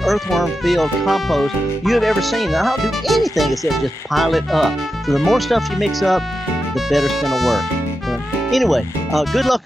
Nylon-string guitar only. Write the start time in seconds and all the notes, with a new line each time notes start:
0.30 B3 D4 G4
0.91 B3 D4 G4
1.53 B3 D4 G4
2.15 C#4 E4 A4
2.77 C#4 E4 A4
3.08 E4 G4 A4
3.40 E4 G4 A4
3.70 E4 G4 A4
4.17 E4 G4 A4
4.62 D4 F#4 A4
5.24 D4 F#4 A4
5.86 D4 F#4 A4
6.47 D4 F#4 A4
7.09 C#4 E4 A4
7.70 C#4 E4 A4
8.32 C#4 E4 G4
8.94 C#4 E4 A4